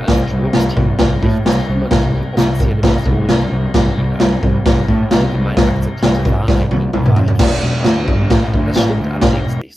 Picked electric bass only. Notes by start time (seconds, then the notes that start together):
0.08 C2
0.32 C2
0.55 C2
0.77 C2
1.00 C2
1.23 A2
1.45 C2
1.68 C2
1.91 C2
2.37 C2
2.83 C2
3.06 C2
3.29 C2
3.51 C2
3.74 C2
3.97 C2
4.20 C2
4.43 C2
4.65 C2
4.88 A2
5.11 C2
5.34 C2
5.57 C2
6.02 C2
6.48 C2
6.71 C2
6.94 C2
7.17 F#2
7.40 E1
7.62 E1
7.85 D2
8.08 G1
8.31 A1
8.53 D2
8.77 A1
8.99 D2
9.22 E1
9.45 E1